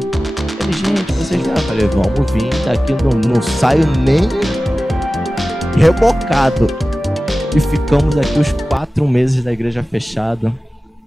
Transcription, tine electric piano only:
0.14 A3 D4 E4
0.38 A3 D4 E4
0.61 A3 D4 E4
0.85 A3 D4 E4
1.09 G3 C4 E4
1.33 G3 C4 E4
1.57 G3 C4 D4
1.80 G3 C4 E4
2.04 G3 C4 E4
2.28 G3 C4 E4
2.52 G3 C4 E4
2.76 G3 C4 E4
3.00 G3 C4 E4
3.23 G3 C4 E4
3.47 G3 C4 G4
3.71 G3 C4 E4
3.95 G3 C4 E4
4.19 G3 C4 E4
4.42 G3 C4 E4
4.66 G3 C4 E4
4.90 A3 C4 F4
5.14 A3 C4 F4
5.37 A3 C4 F4
5.61 A3 C4 F4
5.85 A3 C4 F4
6.09 A3 C4 F4
6.33 A3 C4 F4
6.57 A3 C4 F4
6.80 A#3 D4 G4
7.04 A#3 D4 E4
7.28 A#3 D4 A#4
7.52 A#3 D4 G4
7.75 A#3 D4 G4
8.00 A#3 D4 G4
8.23 A#3 D4 F4
8.47 A#3 D4 G4
8.71 C4 E4 G4

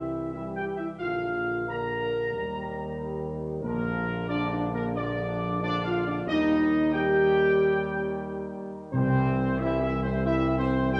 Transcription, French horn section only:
Already playing: E4
0.33 E4
0.58 G4
0.79 E4
0.99 F4
1.68 A#4
3.63 A#3
4.29 D4
4.52 D4
4.73 A#3
4.97 D4
5.62 D4
5.86 F4
6.07 D4
6.30 D#4
6.94 G4
8.92 C4
9.59 E4
9.81 E4
10.03 C4
10.24 E4
10.58 C4
10.92 G4

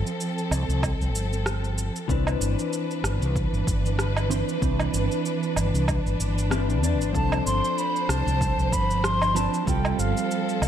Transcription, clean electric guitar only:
2.08 E3 C4 D4 B4
4.30 E3 C4 D4 C5
4.60 E3 C4 D4 B4
6.50 E3 C4 D4 B4
6.82 E3 C4 D4 D5
7.13 F3 C4 D4 A4
9.35 F3 C4 D4 B4
9.65 G3 C4 F4 A4

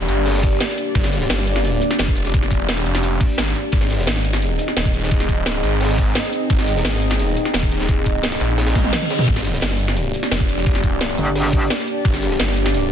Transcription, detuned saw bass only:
0.08 G1
0.95 G1
1.30 G1
1.99 F1
2.59 E1
2.86 F1
3.38 G#1
3.73 G#1
4.07 G#1
4.77 D#1
5.37 D1
5.63 G#1
6.50 G#1
6.85 G#1
7.54 D#1
8.41 A#1
9.27 G1
9.62 G1
10.32 F1
12.05 G1
12.40 G1

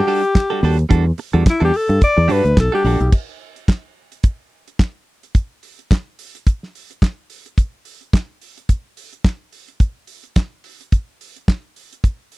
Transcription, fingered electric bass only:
0.63 D#2
0.91 E2
1.34 E2
1.61 E2
1.89 G2
2.17 E2
2.29 G2
2.44 D2
2.57 B1
2.84 A#1
3.00 B1

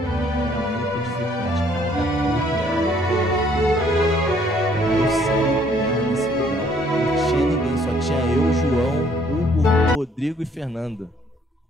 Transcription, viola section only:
0.04 B4
1.46 D5
1.69 C5
1.93 B4
2.85 A4
3.09 A4
3.79 B4
4.04 C#5
4.28 B4
4.75 A4
4.99 G#4
5.22 A4
5.69 A4
6.16 A4
6.39 G#4
6.63 F#4
7.62 G#4
9.65 E3 A3

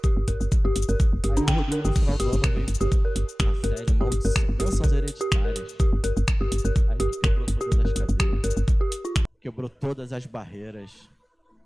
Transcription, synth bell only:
0.04 G4
0.28 A#4
0.65 G4
0.89 A#4
1.24 G4
1.37 D4
1.48 G5
1.72 A#4
1.85 G4
2.20 G4
2.44 A#4
2.81 G4
3.05 A#4
3.40 G4
3.64 A#4
4.01 G4
4.25 A#4
4.60 G4
4.84 A#4
5.21 G4
5.45 A#4
5.80 G4
6.04 A#4
6.41 G4
6.65 A#4
7.00 G4
7.24 A#4
7.61 G4
7.85 A#4
8.20 G4
8.44 A#4
8.81 G4
9.05 F4

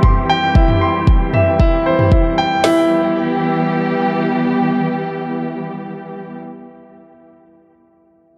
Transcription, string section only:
Already playing: E3 G3 C4 G4
2.64 E3 G3 B3 G4

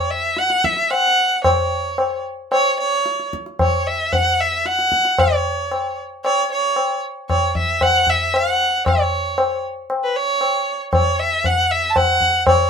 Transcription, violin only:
Already playing: C#5
0.10 E5
0.38 F#5
0.64 E5
0.91 F#5
1.44 C#5
2.52 C#5
2.80 C#5
3.61 C#5
3.87 E5
4.13 F#5
4.40 E5
4.66 F#5
5.19 C#5
6.25 C#5
6.52 C#5
7.29 C#5
7.57 E5
7.82 F#5
8.10 E5
8.36 F#5
8.88 C#5
10.04 B4
10.16 C#5
10.93 C#5
11.20 E5
11.46 F#5
11.71 E5
11.90 A5
11.97 F#5
12.49 C#5

